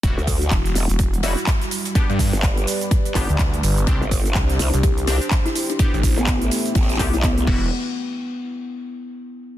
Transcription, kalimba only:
X:1
M:4/4
L:1/16
Q:"Swing 16ths" 1/4=125
K:Em
V:1 name="Kalimba"
z16 | z16 | z8 G4- G E E D | D z2 B, z6 z E B, B, z2 |
z16 |]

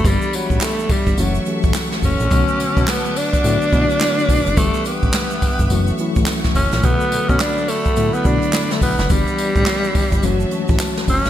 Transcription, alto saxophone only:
X:1
M:4/4
L:1/16
Q:"Swing 16ths" 1/4=106
K:Bm
V:1 name="Alto saxophone"
G,2 F,2 A,2 G,2 F,4 z2 C2- | C4 B,2 D8- D2 | A,2 B,8- B,2 z2 C2 | B,3 C D2 A,3 B, D3 A, B,2 |
G,8 F,4 z2 C2 |]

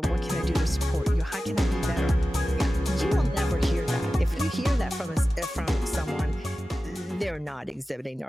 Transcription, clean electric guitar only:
X:1
M:4/4
L:1/8
Q:"Swing 16ths" 1/4=117
K:Dbmix
V:1 name="Clean electric guitar"
D A D D A, A D, A, | D A D D A, A D, A, | G d G G D d G, D | G d G G D d G, D |]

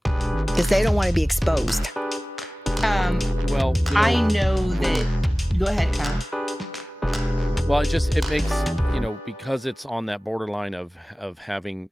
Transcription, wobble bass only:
X:1
M:4/4
L:1/16
Q:"Swing 16ths" 1/4=110
K:C
V:1 name="Wobble bass" clef=bass
E,,,2 ^G,,, E,,,3 z4 E,,,3 z3 | z3 E,,, E,,,3 E,,,3 z6 | E,,,2 ^G,,, E,,,3 z4 E,,,3 z3 | z3 E,,, E,,,3 z6 ^G,,,2 z |
E,,,2 z12 z2 |]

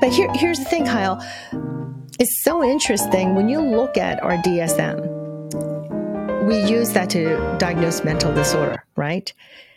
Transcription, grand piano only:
X:1
M:4/4
L:1/16
Q:"Swing" 1/4=164
K:Eb
V:1 name="Grand piano"
=b2 a2 g2 =e2 f8 | z8 z2 c'2 b2 g2 | (3a2 b2 a2 ^f2 _f2 d2 f2 ^f2 a2 | g2 d2 z12 |
z2 G2 c2 e2 d6- d z | z16 |]
V:2 name="Grand piano" clef=bass
[G,,F,=B,]2 z6 [G,,F,B,]2 z6 | [C,E,B,]2 z12 z2 | [B,,A,D]6 z8 z2 | z2 [E,G,D]8- [E,G,D]2 [E,G,D]2 z2 |
[F,A,E]6 z2 [B,,A,D]6 z2 | E,,4 [G,DEF]2 z2 [B,,,D,]4 [G,DEF]2 z2 |]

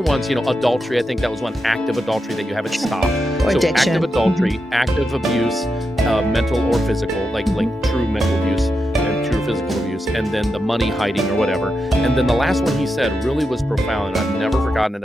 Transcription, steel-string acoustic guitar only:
X:1
M:4/4
L:1/16
Q:1/4=81
K:Dm
V:1 name="Steel-string acoustic guitar"
[A,,E,A,^CEA]6 [A,CEA]3 [A,CEA] [A,CEA]2 [A,CEA]2 [A,CEA]2 | [D,A,CFA]3 [CFA]3 [A,CFA]4 [A,CFA]2 [A,CFA] [CFA]3 | [^C,E,A,^CEA]3 [A,CEA]3 [A,CEA]4 [A,CEA]2 [A,CEA] [A,CEA]3 | [D,A,CFA]3 [CFA]3 [A,CFA]4 [A,CFA]2 [A,CFA] [CFA]3 |
[^C,E,A,^CEA]3 [A,CEA]3 [A,CEA]4 [A,CEA]2 [A,CEA] [A,CEA]3 |]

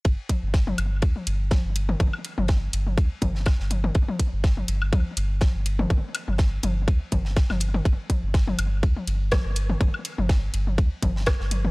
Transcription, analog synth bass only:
X:1
M:4/4
L:1/16
Q:"Swing 16ths" 1/4=123
K:Cdor
V:1 name="Analog synth bass" clef=bass
G,,, z2 G,,,3 G,,,2 D,, z G,,,3 G,,,3 | G,,, z2 G,,,3 G,,,2 D,, z G,,,3 G,,,3 | G,,, z2 G,,,3 G,,,2 D,, z G,,,3 G,,,3 | G,,, z2 G,,,3 G,,,2 D,, z G,,,3 G,,,3 |
G,,, z2 G,,,3 G,,,2 D,, z G,,,3 G,,,3 | G,,, z2 G,,,3 G,,,2 D,, z G,,,3 G,,,3 |]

